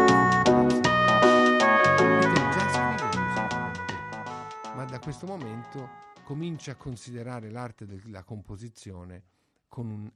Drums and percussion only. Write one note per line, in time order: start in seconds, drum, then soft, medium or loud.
0.08 closed hi-hat medium
0.32 closed hi-hat soft
0.46 closed hi-hat medium
0.70 closed hi-hat soft
0.84 kick loud
0.84 cross-stick loud
0.84 closed hi-hat medium
1.08 closed hi-hat medium
1.23 open hi-hat medium
1.46 closed hi-hat medium
1.60 closed hi-hat medium
1.84 closed hi-hat medium
1.98 closed hi-hat medium
2.22 closed hi-hat medium
2.36 kick loud
2.36 cross-stick loud
2.36 closed hi-hat medium
2.60 closed hi-hat medium
2.74 closed hi-hat medium
2.98 closed hi-hat medium
3.13 closed hi-hat medium
3.36 closed hi-hat soft
3.51 closed hi-hat medium
3.75 closed hi-hat soft
3.89 kick loud
3.89 cross-stick loud
3.89 closed hi-hat medium
4.13 closed hi-hat medium
4.26 open hi-hat medium
4.51 closed hi-hat medium
4.65 closed hi-hat medium
4.89 closed hi-hat medium
5.03 closed hi-hat medium
5.27 closed hi-hat medium
5.40 kick loud
5.40 cross-stick loud
5.40 closed hi-hat medium
5.65 closed hi-hat medium
5.78 closed hi-hat medium
6.02 closed hi-hat soft
6.16 snare medium
6.16 closed hi-hat medium
6.30 snare medium
6.40 snare medium
6.40 closed hi-hat soft
6.55 snare medium
6.55 closed hi-hat medium
6.68 snare medium
6.79 snare medium
6.79 closed hi-hat soft
6.92 kick loud
6.92 snare medium
6.92 closed hi-hat medium
7.05 snare medium
7.16 snare medium
7.16 closed hi-hat medium
7.30 snare medium
7.30 open hi-hat medium
7.43 snare loud
7.54 snare loud
7.54 closed hi-hat soft